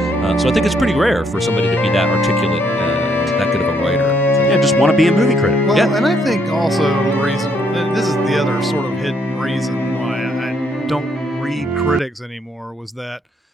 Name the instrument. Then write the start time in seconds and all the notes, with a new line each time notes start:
cello
Already playing: D2 F3 C4 C5
0.13 F3 D4 D5
1.36 A#2 A#4
1.77 G3 D4 C5
2.60 C3 A#3 E4 D5
3.03 A#3 E4
3.82 C#3 C#5
4.24 G#3 F4
5.03 C#3 G#4
5.46 G#3 F4
5.86 D#4
6.27 A#2 G3 C#4 F4
6.70 G4
7.12 A4
7.55 B2 G3 D4 G4
8.44 F4
8.90 C3 G3 C4 E4
10.26 C4
10.71 D4
11.16 E4
11.60 F2 A3 F4